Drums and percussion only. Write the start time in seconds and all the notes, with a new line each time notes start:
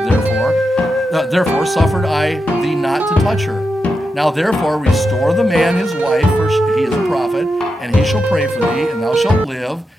0.10 darbuka dum, frame drum
0.78 darbuka tek, frame drum
1.46 darbuka tek, frame drum
1.80 frame drum, darbuka dum
2.48 darbuka tek, frame drum
3.16 frame drum, darbuka dum
3.85 darbuka tek, frame drum
4.19 darbuka ka
4.52 darbuka tek, frame drum
4.86 frame drum, darbuka dum
5.55 darbuka tek, frame drum
6.23 darbuka dum, frame drum
6.92 darbuka tek, frame drum
7.61 darbuka tek
7.94 darbuka dum, frame drum
8.62 darbuka tek, frame drum
9.30 darbuka dum, frame drum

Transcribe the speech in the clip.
Therefore, uh, therefore suffered I thee not to touch her. Now therefore restore the man his wife, for he is a prophet, and he shall pray for thee, and thou shalt live.